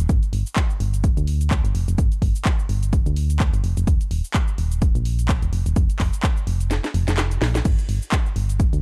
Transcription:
0.09 0.20 G1 loud
0.09 kick loud
0.09 closed hi-hat medium
0.09 shaker medium
0.23 closed hi-hat soft
0.23 shaker soft
0.33 0.44 G1 medium
0.33 open hi-hat loud
0.46 shaker medium
0.56 kick loud
0.56 clap loud
0.56 closed hi-hat medium
0.56 shaker medium
0.70 shaker soft
0.80 1.13 G1 medium
0.80 open hi-hat loud
0.94 closed hi-hat soft
0.94 shaker medium
1.04 kick loud
1.04 closed hi-hat medium
1.04 shaker medium
1.17 1.64 D2 medium
1.17 closed hi-hat soft
1.17 shaker soft
1.27 open hi-hat loud
1.41 closed hi-hat soft
1.41 shaker medium
1.51 kick loud
1.51 clap loud
1.51 closed hi-hat medium
1.51 shaker medium
1.64 1.73 G1 medium
1.64 closed hi-hat medium
1.64 shaker soft
1.75 1.86 F1 medium
1.75 open hi-hat medium
1.88 1.96 F1 medium
1.88 closed hi-hat soft
1.88 shaker medium
1.98 2.09 G1 loud
1.98 kick loud
1.98 closed hi-hat medium
1.98 shaker medium
2.12 closed hi-hat soft
2.12 shaker soft
2.22 2.33 G1 medium
2.22 kick medium
2.22 open hi-hat loud
2.36 shaker medium
2.45 kick loud
2.45 clap loud
2.45 closed hi-hat medium
2.45 shaker medium
2.59 shaker soft
2.69 3.02 G1 medium
2.69 open hi-hat medium
2.83 closed hi-hat soft
2.83 shaker medium
2.93 kick loud
2.93 closed hi-hat medium
2.93 shaker medium
3.06 3.53 D2 medium
3.06 closed hi-hat soft
3.06 shaker soft
3.16 open hi-hat loud
3.30 closed hi-hat soft
3.30 shaker medium
3.40 kick loud
3.40 clap loud
3.40 closed hi-hat medium
3.40 shaker medium
3.54 3.62 G1 medium
3.54 closed hi-hat medium
3.54 shaker soft
3.64 3.75 F1 medium
3.64 open hi-hat medium
3.77 3.85 F1 medium
3.77 closed hi-hat medium
3.77 shaker medium
3.87 3.98 D#1 loud
3.87 kick loud
3.87 closed hi-hat medium
3.87 shaker medium
4.01 closed hi-hat soft
4.01 shaker soft
4.11 4.22 D#1 medium
4.11 open hi-hat loud
4.24 shaker medium
4.34 kick loud
4.34 clap loud
4.34 closed hi-hat medium
4.34 shaker medium
4.48 shaker soft
4.58 4.91 D#1 medium
4.58 open hi-hat medium
4.72 closed hi-hat soft
4.72 shaker medium
4.82 kick loud
4.82 closed hi-hat medium
4.82 shaker medium
4.95 5.42 A#1 medium
4.95 closed hi-hat soft
4.95 shaker soft
5.05 open hi-hat loud
5.19 closed hi-hat soft
5.19 shaker medium
5.29 kick loud
5.29 clap loud
5.29 closed hi-hat medium
5.29 shaker medium
5.42 5.51 D#1 medium
5.42 closed hi-hat medium
5.42 shaker soft
5.53 5.64 F1 medium
5.53 open hi-hat medium
5.66 5.74 D#1 medium
5.66 closed hi-hat medium
5.66 shaker medium
5.76 5.87 F1 loud
5.76 kick loud
5.76 closed hi-hat medium
5.76 shaker medium
5.90 closed hi-hat soft
5.90 shaker soft
5.99 6.11 F1 medium
5.99 kick medium
5.99 clap medium
5.99 open hi-hat loud
6.13 closed hi-hat soft
6.13 shaker medium
6.23 kick loud
6.23 clap loud
6.23 closed hi-hat medium
6.23 shaker medium
6.37 shaker soft
6.47 6.80 F1 medium
6.47 open hi-hat medium
6.61 closed hi-hat soft
6.61 shaker medium
6.71 snare medium
6.71 closed hi-hat medium
6.71 shaker medium
6.84 snare medium
6.84 closed hi-hat soft
6.84 shaker soft
6.94 7.05 F1 medium
6.94 open hi-hat loud
7.08 7.39 F1 medium
7.08 snare medium
7.08 closed hi-hat soft
7.08 shaker medium
7.17 snare medium
7.17 clap loud
7.17 closed hi-hat medium
7.17 shaker medium
7.31 closed hi-hat medium
7.31 shaker soft
7.42 7.61 A#1 medium
7.42 snare medium
7.42 open hi-hat medium
7.55 snare medium
7.55 closed hi-hat medium
7.55 shaker medium
7.65 7.76 G1 loud
7.65 kick loud
7.65 closed hi-hat medium
7.65 crash medium
7.65 shaker medium
7.79 closed hi-hat soft
7.79 shaker soft
7.89 8.00 G1 medium
7.89 open hi-hat loud
8.02 shaker medium
8.12 kick loud
8.12 clap loud
8.12 closed hi-hat medium
8.12 shaker medium
8.26 shaker soft
8.36 8.69 G1 medium
8.36 open hi-hat medium
8.50 closed hi-hat soft
8.50 shaker medium
8.60 kick loud
8.60 closed hi-hat medium
8.60 shaker medium
8.73 8.81 D2 medium
8.73 closed hi-hat soft
8.73 shaker soft

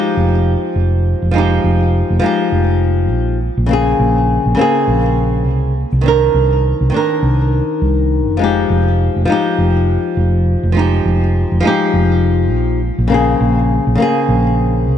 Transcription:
0.00 1.30 F3 medium
0.00 1.31 G#3 medium
0.00 1.32 D#4 medium
0.00 1.33 G4 medium
0.17 0.54 F1 medium
0.76 1.13 F1 medium
1.22 1.57 F1 medium
1.31 2.18 F3 medium
1.31 2.19 G#3 medium
1.36 2.20 D#4 medium
1.36 2.21 G4 medium
1.64 2.01 F1 medium
2.10 2.19 F1 medium
2.19 3.37 F3 medium
2.19 3.38 G#3 medium
2.24 3.39 D#4 medium
2.24 3.40 G4 medium
2.52 3.11 F1 medium
3.11 3.49 A#1 medium
3.57 3.93 A#1 medium
3.66 4.53 C#3 medium
3.66 4.55 A#3 medium
3.71 4.56 C4 medium
3.71 4.57 G#4 medium
3.99 4.37 A#1 medium
4.46 4.54 A#1 medium
4.55 5.73 C#3 medium
4.55 5.74 A#3 medium
4.59 5.75 C4 medium
4.59 5.76 G#4 loud
4.88 5.46 A#1 medium
5.46 5.84 C2 medium
5.92 6.28 C2 medium
6.01 6.88 D#3 medium
6.01 6.89 C4 medium
6.06 6.91 D4 medium
6.06 6.92 A#4 medium
6.34 6.72 C2 medium
6.81 6.89 C2 medium
6.90 8.36 D#3 medium
6.90 8.37 C4 medium
6.94 8.38 D4 medium
6.94 8.39 A#4 loud
7.23 7.60 C2 medium
7.82 8.28 C2 medium
8.28 8.63 F1 medium
8.37 9.24 F3 medium
8.37 9.25 G#3 medium
8.41 9.26 D#4 medium
8.41 9.27 G4 medium
8.70 9.07 F1 medium
9.16 9.25 F1 medium
9.25 10.71 F3 medium
9.25 10.72 G#3 medium
9.30 10.73 D#4 medium
9.30 10.74 G4 loud
9.58 9.96 F1 medium
10.17 10.54 F1 medium
10.63 10.99 F1 medium
10.72 11.59 F3 medium
10.72 11.60 G#3 medium
10.77 11.61 D#4 medium
10.77 11.63 G4 medium
11.05 11.43 F1 loud
11.52 11.60 F1 medium
11.60 12.78 F3 medium
11.60 12.79 G#3 medium
11.65 12.81 D#4 medium
11.65 12.82 G4 medium
11.93 12.52 F1 medium
12.52 12.90 A#1 medium
12.98 13.34 A#1 medium
13.08 13.94 C#3 medium
13.08 13.96 A#3 medium
13.12 13.97 C4 medium
13.12 13.98 G#4 medium
13.40 13.78 A#1 loud
13.87 13.95 A#1 medium
13.95 14.98 C#3 medium
13.95 14.98 A#3 medium
14.00 14.98 C4 medium
14.00 14.98 G#4 loud
14.28 14.87 A#1 medium
14.87 14.98 C2 medium

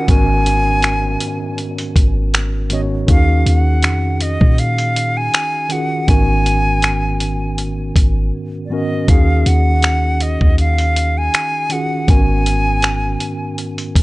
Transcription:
0.00 0.09 C#4 medium
0.00 0.10 F#4 medium
0.00 0.11 F#5 medium
0.00 downlifter medium
0.07 1.17 G#1 loud
0.07 1.16 G#2 medium
0.07 1.16 D#3 medium
0.07 1.17 B3 medium
0.07 1.17 C#4 medium
0.07 1.18 F#4 medium
0.07 1.59 G#5 loud
0.07 kick loud
0.07 closed hi-hat medium
0.11 1.18 A#4 medium
0.46 closed hi-hat medium
0.82 finger snap loud
0.82 closed hi-hat medium
1.20 closed hi-hat medium
1.58 closed hi-hat soft
1.78 closed hi-hat medium
1.96 3.04 G#1 loud
1.96 kick medium
1.96 closed hi-hat medium
2.34 finger snap loud
2.34 closed hi-hat medium
2.69 2.98 G#2 medium
2.69 2.98 D#3 medium
2.69 2.99 B3 medium
2.69 2.99 C#4 medium
2.69 3.00 F#4 medium
2.69 2.81 D#5 medium
2.69 closed hi-hat medium
2.73 3.00 C#5 medium
3.06 3.44 D#2 loud
3.06 4.16 D#3 medium
3.06 4.16 C#4 medium
3.06 4.17 D#4 medium
3.06 4.18 F#4 medium
3.06 3.48 F5 medium
3.06 kick loud
3.06 closed hi-hat medium
3.11 4.18 G#4 medium
3.46 3.85 D#2 loud
3.46 4.24 F#5 medium
3.46 closed hi-hat medium
3.83 4.38 F2 loud
3.83 finger snap loud
3.83 closed hi-hat medium
4.21 4.61 D#5 medium
4.21 closed hi-hat medium
4.41 5.30 A#2 loud
4.41 kick loud
4.58 5.19 F5 loud
4.58 closed hi-hat medium
4.78 closed hi-hat medium
4.96 closed hi-hat medium
5.17 5.74 G#5 loud
5.34 finger snap loud
5.34 closed hi-hat medium
5.69 5.98 D#3 medium
5.69 5.98 C#4 medium
5.69 5.99 F4 medium
5.69 5.99 F#4 medium
5.69 6.11 F#5 loud
5.69 closed hi-hat medium
5.73 6.00 G#4 medium
6.06 7.92 G#1 loud
6.06 7.16 G#2 medium
6.06 7.16 D#3 medium
6.06 7.17 B3 medium
6.06 7.17 C#4 medium
6.06 7.18 F#4 medium
6.06 7.59 G#5 loud
6.06 kick loud
6.06 closed hi-hat medium
6.11 7.18 A#4 medium
6.46 closed hi-hat medium
6.82 finger snap loud
6.82 closed hi-hat medium
7.20 closed hi-hat medium
7.58 closed hi-hat medium
7.96 8.32 G#1 loud
7.96 kick medium
7.96 closed hi-hat medium
8.65 8.98 G#2 medium
8.65 8.74 D5 medium
8.70 8.98 D#3 medium
8.70 8.99 B3 medium
8.70 8.99 C#4 medium
8.70 9.00 F#4 medium
8.70 9.00 A#4 medium
8.70 9.11 D#5 medium
9.07 9.44 D#2 loud
9.07 10.16 D#3 medium
9.07 10.17 C#4 medium
9.07 10.17 D#4 medium
9.07 10.18 F#4 medium
9.07 9.49 F5 medium
9.07 kick loud
9.07 closed hi-hat medium
9.11 10.18 G#4 medium
9.46 10.37 D#2 loud
9.46 10.24 F#5 medium
9.46 closed hi-hat medium
9.82 finger snap loud
9.82 closed hi-hat medium
10.20 10.59 D#5 medium
10.20 closed hi-hat medium
10.41 11.30 D#2 medium
10.41 kick loud
10.58 11.19 F5 loud
10.58 closed hi-hat soft
10.78 closed hi-hat medium
10.96 closed hi-hat medium
11.18 11.74 G#5 loud
11.34 finger snap loud
11.34 closed hi-hat medium
11.69 11.98 D#3 medium
11.69 11.98 C#4 medium
11.69 11.99 F4 medium
11.69 11.99 F#4 medium
11.69 12.12 F#5 loud
11.69 closed hi-hat medium
11.73 12.00 G#4 medium
12.07 13.17 G#1 loud
12.07 13.16 G#2 medium
12.07 13.16 D#3 medium
12.07 13.17 B3 medium
12.07 13.17 C#4 medium
12.07 13.18 F#4 medium
12.07 13.59 G#5 loud
12.07 kick loud
12.07 closed hi-hat medium
12.11 13.18 A#4 medium
12.46 closed hi-hat medium
12.82 finger snap loud
12.82 closed hi-hat medium
13.20 closed hi-hat medium
13.58 closed hi-hat medium
13.78 closed hi-hat medium
13.96 14.02 G#1 loud
13.96 kick medium
13.96 closed hi-hat medium

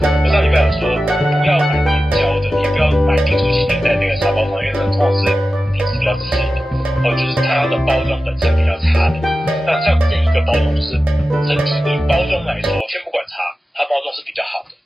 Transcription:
0.01 0.39 D2 loud
0.01 0.26 D4 medium
0.01 0.26 F#4 medium
0.01 0.26 A4 medium
0.01 0.27 A4 medium
0.01 0.30 F#5 loud
0.01 cowbell medium
0.28 0.35 G4 medium
0.28 0.37 E5 medium
0.38 0.66 D4 medium
0.38 0.44 E5 medium
0.42 0.67 D2 medium
0.42 0.66 F#4 medium
0.42 0.66 A4 medium
0.42 0.52 E5 medium
0.55 0.61 E5 medium
0.55 cowbell medium
0.62 0.68 E5 medium
0.69 1.17 A1 medium
0.69 0.75 E5 medium
0.81 1.05 D4 medium
0.81 1.05 F#4 medium
0.81 0.94 F#4 medium
0.81 1.05 A4 medium
0.81 0.97 D5 medium
0.96 1.07 G4 medium
0.96 1.09 E5 medium
1.08 1.16 A4 medium
1.08 1.14 F#5 loud
1.08 cowbell medium
1.15 1.22 F#5 medium
1.20 1.45 D3 medium
1.20 1.52 D4 medium
1.20 1.52 F#4 medium
1.20 1.52 A4 medium
1.25 1.30 F#5 medium
1.33 1.38 F#5 medium
1.39 1.46 F#5 medium
1.47 1.71 D3 medium
1.47 1.53 F#5 medium
1.59 1.85 A4 medium
1.59 1.85 F#5 loud
1.59 cowbell medium
1.73 2.09 D2 medium
1.73 1.96 D4 medium
1.73 1.97 F#4 medium
1.73 1.97 A4 medium
1.85 3.92 B4 medium
1.85 3.92 G5 loud
2.11 2.49 G1 loud
2.11 2.35 D4 medium
2.11 2.36 G4 medium
2.11 2.36 B4 medium
2.11 cowbell medium
2.51 2.76 G1 medium
2.51 2.75 D4 medium
2.51 2.75 G4 medium
2.51 2.75 B4 loud
2.64 cowbell medium
2.78 3.27 D2 medium
2.91 3.15 D4 medium
2.91 3.15 G4 medium
2.91 3.15 B4 loud
3.18 cowbell medium
3.30 3.42 G2 medium
3.30 3.62 D4 medium
3.30 3.62 G4 medium
3.30 3.62 B4 loud
3.42 3.66 B1 loud
3.68 3.92 A1 medium
3.68 cowbell medium
3.82 4.06 D4 medium
3.82 4.06 G4 medium
3.82 4.06 D5 loud
3.95 4.19 G1 medium
4.21 4.46 G1 medium
4.21 4.53 D4 medium
4.21 4.54 G4 medium
4.21 4.54 B4 medium
4.21 cowbell medium
4.62 4.86 G1 medium
4.73 4.90 D4 medium
4.73 4.91 G4 medium
4.73 4.90 B4 medium
4.73 cowbell medium
4.87 5.24 G2 loud
5.00 5.64 D4 medium
5.00 5.64 G4 medium
5.00 5.64 B4 medium
5.00 5.28 D5 medium
5.26 5.64 G2 medium
5.26 5.51 B4 medium
5.26 cowbell medium
5.53 5.81 D5 medium
5.67 5.92 G1 medium
5.80 6.07 B4 medium
5.80 cowbell medium
5.93 6.29 B1 medium
6.06 6.11 C5 medium
6.12 6.20 C5 medium
6.21 6.26 C5 medium
6.28 6.34 C5 medium
6.32 6.57 C2 medium
6.32 6.80 E4 medium
6.32 6.80 G4 medium
6.32 6.80 C5 medium
6.32 6.44 C5 medium
6.32 cowbell medium
6.46 6.50 C5 medium
6.51 6.59 C5 medium
6.60 6.65 C5 medium
6.66 6.73 C5 medium
6.71 6.96 C2 medium
6.71 6.79 C5 soft
6.80 6.88 C5 medium
6.85 6.95 C5 medium
6.85 cowbell medium
6.96 7.34 C3 loud
6.96 7.04 C5 medium
7.11 7.43 E4 medium
7.11 7.43 G4 medium
7.11 7.43 C5 medium
7.11 7.36 D5 medium
7.37 7.74 C3 medium
7.37 7.43 C5 loud
7.37 cowbell medium
7.49 7.56 E5 loud
7.63 8.12 E4 medium
7.63 8.12 G4 medium
7.63 8.12 C5 medium
7.63 7.91 D5 medium
7.77 8.02 C2 medium
7.89 8.39 E5 medium
7.89 cowbell medium
8.04 8.40 C2 medium
8.42 8.67 D#2 medium
8.42 8.75 D#4 medium
8.42 8.75 G4 medium
8.42 8.75 A#4 medium
8.42 cowbell medium
8.83 9.07 D#2 medium
8.95 9.12 D#4 medium
8.95 9.12 G4 medium
8.95 9.12 A#4 medium
8.95 cowbell medium
9.08 9.45 D#3 loud
9.22 9.86 D#4 medium
9.22 9.86 G4 medium
9.22 9.86 A#4 medium
9.22 9.50 G5 loud
9.47 9.85 D#3 medium
9.47 9.73 D#5 medium
9.47 cowbell medium
9.73 9.98 F5 medium
9.87 10.12 D#2 medium
10.01 10.28 D5 medium
10.01 cowbell medium
10.13 10.50 D#2 medium
10.27 11.36 E5 loud
10.52 10.78 D2 medium
10.52 11.01 D4 medium
10.52 11.01 F#4 medium
10.52 11.01 A4 medium
10.52 cowbell medium
10.93 11.18 D2 medium
11.07 cowbell medium
11.19 11.56 D3 loud
11.30 11.65 D4 medium
11.30 11.65 F#4 medium
11.30 11.65 A4 medium
11.30 11.59 B4 medium
11.56 11.96 D3 medium
11.56 11.72 D5 medium
11.56 cowbell medium
11.72 11.86 E5 medium
11.84 12.33 D4 medium
11.84 12.33 F#4 medium
11.84 12.33 A4 medium
11.84 12.09 D5 medium
11.98 12.11 D2 medium
12.10 12.35 B1 medium
12.10 12.60 E5 medium
12.10 cowbell medium
12.38 12.62 A1 medium
12.64 12.80 G1 medium
12.64 12.80 D4 medium
12.64 12.80 G4 medium
12.64 12.80 B4 medium
12.64 cowbell medium

